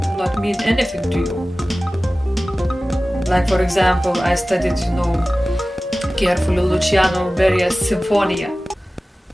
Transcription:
Already playing: G5
0.04 G5, closed hi-hat
0.15 G4
0.26 C5, kick, closed hi-hat
0.37 G2 F5, high woodblock
0.54 closed hi-hat
0.59 snare, high woodblock
0.70 F4, kick
0.81 C5 D5, closed hi-hat
0.85 closed hi-hat
0.89 closed hi-hat
1.04 F2 C4 A4, closed hi-hat
1.15 C4, kick, high woodblock
1.17 high woodblock
1.19 high woodblock
1.21 high woodblock
1.24 closed hi-hat, high woodblock
1.37 C4
1.59 F4, kick, closed hi-hat, high woodblock
1.70 snare
1.81 G5, closed hi-hat
1.87 high woodblock
1.93 F2 G4
2.04 C5, kick, closed hi-hat
2.15 C2
2.26 G4
2.37 F2 G4, snare, closed hi-hat
2.48 G4, kick, high woodblock
2.54 kick
2.59 C2 F4 C5, kick, closed hi-hat
2.65 kick
2.70 C4, high woodblock
2.81 A#1 C4 C#5
2.92 C4, kick, closed hi-hat, high woodblock
3.15 C4
3.26 F5, closed hi-hat
3.37 C#4, kick
3.48 snare
3.59 C5
3.70 F4 G5, closed hi-hat
3.81 A#4, kick
3.93 C#2, high woodblock
4.04 closed hi-hat
4.15 F5, snare, high woodblock
4.26 C#4, kick, closed hi-hat
4.37 A#4
4.48 closed hi-hat
4.59 A#1 C4 D#5
4.70 C4, kick, high woodblock
4.81 F5, closed hi-hat
4.92 C4
5.04 closed hi-hat
5.15 C#4, kick, high woodblock
5.19 high woodblock
5.22 closed hi-hat, high woodblock
5.26 C#5, high woodblock
5.30 high woodblock
5.33 C5, high woodblock
5.48 A#1 F4
5.59 A#4, closed hi-hat, high woodblock
5.82 closed hi-hat
5.93 C#5, snare
6.04 C#4, kick, closed hi-hat, high woodblock
6.15 F1 A#4 C5
6.26 high woodblock
6.37 D#2 D#4 D5, closed hi-hat
6.48 D#4, kick
6.70 D#4 D#5
6.81 closed hi-hat
6.84 closed hi-hat
6.86 closed hi-hat
6.88 closed hi-hat
6.90 G4, kick, closed hi-hat
7.04 C5, snare
7.15 G5, closed hi-hat
7.26 A#4
7.37 D#5, kick, closed hi-hat
7.48 G2 A#4, high woodblock
7.52 high woodblock
7.56 closed hi-hat, high woodblock
7.70 snare, high woodblock
7.81 G4, kick
7.93 A4 D#5
8.15 D#4 G4, closed hi-hat
8.26 D#4, high woodblock
8.37 closed hi-hat
8.48 D#4
8.70 G4, closed hi-hat, high woodblock

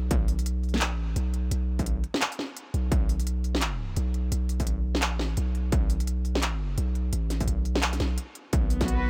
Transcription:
0.11 B1, kick, closed hi-hat
0.28 open hi-hat
0.39 open hi-hat
0.46 closed hi-hat
0.63 open hi-hat
0.69 open hi-hat
0.74 snare, open hi-hat
0.77 clap, closed hi-hat, open hi-hat
0.84 A#1
1.16 B1, closed hi-hat
1.34 closed hi-hat
1.51 B1, closed hi-hat
1.79 kick, open hi-hat
1.86 closed hi-hat
2.04 closed hi-hat
2.14 snare
2.21 clap, closed hi-hat
2.32 open hi-hat
2.39 snare
2.57 closed hi-hat
2.74 B1, closed hi-hat
2.92 B1, kick, closed hi-hat
3.09 open hi-hat
3.20 open hi-hat
3.27 closed hi-hat
3.44 open hi-hat
3.55 snare
3.61 clap, closed hi-hat
3.96 B1, closed hi-hat
4.14 closed hi-hat
4.32 B1, closed hi-hat
4.49 open hi-hat
4.60 kick, open hi-hat
4.67 closed hi-hat
4.95 snare
5.02 A#1, clap, closed hi-hat
5.19 snare
5.37 B1, closed hi-hat
5.55 closed hi-hat
5.72 B1, kick, closed hi-hat
5.90 open hi-hat
6.00 open hi-hat
6.07 closed hi-hat
6.25 open hi-hat
6.35 snare
6.42 clap, closed hi-hat
6.78 B1, closed hi-hat
6.95 closed hi-hat
7.13 A1, closed hi-hat
7.30 snare, open hi-hat
7.40 kick, open hi-hat
7.48 B1, closed hi-hat
7.65 open hi-hat
7.75 snare
7.82 clap, closed hi-hat
7.93 snare, open hi-hat
8.00 B1, snare, closed hi-hat
8.18 closed hi-hat
8.35 closed hi-hat
8.53 B1 B3, kick, closed hi-hat
8.70 open hi-hat
8.81 F#4, kick, snare, open hi-hat
8.88 closed hi-hat
8.95 B4

